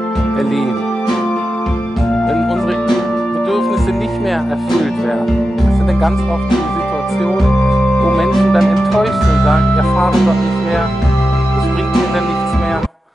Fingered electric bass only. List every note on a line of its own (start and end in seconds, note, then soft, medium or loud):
1.97 3.74 A#1 medium
3.77 5.54 A#1 medium
5.58 7.35 C2 medium
7.40 9.17 C2 loud
9.21 10.68 C2 loud
10.72 11.00 A#1 medium
11.02 12.49 C2 medium
12.53 12.81 A1 medium
12.83 12.86 A#1 loud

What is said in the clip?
erleben. Wenn unsere Bedürfnisse nicht mehr erfüllt werden. Das sind dann ganz oft die Situationen, wo Menschen dann enttäuscht sind, sagen, ich erfahre Gott nicht mehr und das bringt mir dann nichts mehr